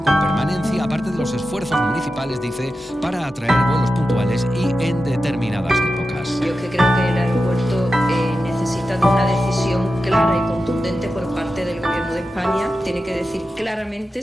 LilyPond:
\new Staff \with { instrumentName = "Grand piano" } { \time 3/4 \key a \mixolydian \tempo 4 = 54 << { <g'' cis''' e''' g'''>4. <fis'' b'' d''' fis'''>4. | <b'' e''' g''' b'''>2 <d''' g''' b''' d''''>4 | <a'' d''' fis''' a'''>4 <b'' e''' g''' b'''>8 r8 <d'' g'' b'' d'''>4 | <e'' a'' cis''' e'''>4. <a'' d''' fis''' a'''>8 <e'' a'' cis''' e'''>4 | } \\ { g,,8 a8 b8 d'8 fis'8 d'8 | b,,8 b8 cis'8 d'8 fis'8 d'8 | b,,8 b8 d'8 e'8 b,,8 <e' fis'>8 | a,,8 b8 d'8 e'8 g'8 e'8 | } >> }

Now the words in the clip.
con permanencia, aparte de los esfuerzos municipales, dice, para atraer vuelos puntuales y en determinadas épocas. Yo que creo que el aeropuerto eh, necesita de una decisión clara y contundente por parte del Gobierno de España. Tiene que decir claramente